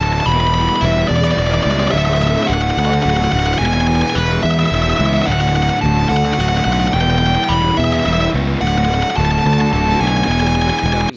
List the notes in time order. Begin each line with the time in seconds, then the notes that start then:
Already playing: A2
0.00 D1 D3 A3 F#4 A5
0.13 A5
0.20 A5
0.25 E1 E2 B2 E3 G3 B3 E4 B5
0.32 B5
0.40 E3 G3 B3 E4 B5
0.47 B5
0.53 E3 G3 B3 E4 B5
0.62 B5
0.69 B5
0.76 B5
0.81 E1 E2 B2 E3 G3 B3 E4 E5
1.08 E2 D5, muted distorted electric guitar stroke
1.16 D5
1.24 E3 G3 B3 E4 D5
1.31 D5
1.38 E1 D5
1.47 D5
1.52 E3 G3 B3 E4 D5
1.63 C#2 E3 G3 D5
1.68 B3 E4 D5
1.80 D5
1.88 D5 E5
1.93 D1 D2 A2 D3 A3 F#4
1.98 E5
2.06 A3 F#4 E5
2.10 D3 E5
2.21 A2 D3 A3 F#4 E5
2.27 E5
2.35 E5
2.43 E5 F#5
2.48 D1 D2 A2 D3 A3 F#4
2.54 F#5
2.62 F#5
2.71 F#5
2.77 D2 F#5, muted distorted electric guitar stroke
2.85 F#5
2.90 D3 A3 F#4 F#5
3.03 D1 F#5
3.10 F#5
3.17 A3 F#4 F#5
3.22 D3 F#5
3.32 D1 A2 D3 A3 F#4 F#5
3.39 F#5
3.47 F#5
3.54 F#5
3.59 E1 E2 B2 E3 G#3 B3 G#5
3.63 E4 G#5
3.74 E3 G#3 B3 E4 G#5
3.81 G#5
3.87 E3 G#3 B3 G#5
3.91 E4
3.96 G#5
4.02 G#5
4.10 G#5
4.15 E1 E2 B2 E3 G#3 B3 B4
4.19 E4
4.43 E2 E5, muted distorted electric guitar stroke
4.51 E5
4.58 E3 G#3 B3 E4 E5
4.66 E5
4.72 E1 E5
4.83 B3 E4 E5
4.87 E3 G#3 E5
4.97 C#2 E3 G#3 B3 E5
5.02 E4
5.06 E5
5.14 E5
5.22 E5 F#5
5.26 D1 D2 A2 D3 A3 F#4
5.32 F#5
5.40 D3 A3 F#4 F#5
5.48 F#5
5.54 A2 D3 A3 F#4 F#5
5.63 F#5
5.70 F#5
5.81 D1 D2 A2 D3 A3 A5
5.86 F#4
6.09 D2 F#5, muted distorted electric guitar stroke
6.17 F#5
6.24 D3 A3 F#4 F#5
6.34 F#5
6.39 D1 F#5
6.49 F#4 F#5
6.54 D3 A3 F#5
6.65 B1 A2 D3 A3 F#5
6.70 F#4 F#5
6.80 F#5
6.88 F#5
6.94 E1 E2 B2 E3 G3 B3 E4 G5
7.01 G5
7.08 E3 G3 B3 E4 G5
7.18 E3 G5
7.23 G3 B3 E4 G5
7.35 G5
7.44 G5
7.49 E1 E2 B2 E3 G3 B3 B5
7.53 E4
7.77 E2 E5, muted distorted electric guitar stroke
7.84 E5
7.91 E3 G3 B3 E4 E5
8.00 E5
8.06 E1 E5
8.13 E5
8.19 E3 G3 B3 E4 E5
8.33 C#2 E3 G3 B3 E4
8.61 D1 D2 A2 D3 A3 F#4 F#5
8.68 F#5
8.75 D3 A3 F#4 F#5
8.85 A2 F#5
8.90 D3 A3 F#4
8.94 F#5
9.03 F#5
9.10 F#5
9.16 D1 D2 A2 D3 A3 F#4 A5
9.25 A5
9.31 A5
9.39 A5
9.45 D2 A5, muted distorted electric guitar stroke
9.53 A5
9.58 D3 A3 F#4 A5
9.73 D1 A5
9.86 D3 A3 F#4
10.00 B1 A2 D3 A3 F#4 G#5
10.08 G#5
10.17 G#5
10.24 E1 E2 B2 E3 G#5
10.29 G#3 B3 E4 G#5
10.40 E3 G#3 B3 E4 G#5
10.47 G#5
10.54 E3 G#3 B3 E4 G#5
10.62 G#5
10.70 G#5
10.79 E2 B2 G#5
10.83 E1 E3 G#3 B3 E4 G#5
10.93 G#5
11.01 G#5